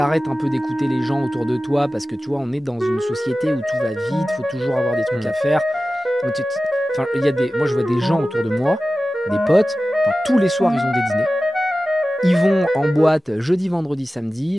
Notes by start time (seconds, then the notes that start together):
0.05 D#4
2.80 F#4
2.98 G#4
3.13 A#4
3.30 B4
3.46 C#5
3.62 D#5
3.80 C#5
3.96 A#4
4.10 F#3
4.28 D#5
4.43 C#5
4.60 B4
4.75 C#5
4.93 D#5
5.07 B4
5.25 D#5
5.40 C#5
5.59 D#5
5.74 F5
6.05 B4
6.22 C#5
6.56 D#5
6.71 C#5
6.89 B4
7.05 A#4
7.22 C#5
7.37 B4
7.53 A#4
7.68 G#4
7.86 F4
8.01 F#3
8.19 G#4
8.34 A#4
8.50 B4
8.65 C#5
8.81 D#5
8.97 C#5
9.14 A#4
9.29 G#3
9.47 D#5
9.61 C#5
9.78 B4
9.93 D#5
10.11 F5
10.26 C#5
10.60 A#3
10.78 F5
10.94 F#5
11.10 D#5
11.26 C#5
11.42 D#5
11.55 F#5
11.72 F5
11.86 D#5
12.03 C#5
12.19 B4
12.34 D#5
12.51 C#5
12.67 B4
12.82 A#4
12.98 G#4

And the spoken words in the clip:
arrêtes un peu d'écouter les gens autour de toi parce que tu vois, on est dans une société où tout va vite, il faut toujours avoir des trucs mmh. à faire. Enfin, il y a des, moi, je vois des gens autour de moi, des potes, tous les soirs, ils ont des dîners. Ils vont en boîte jeudi, vendredi, samedi.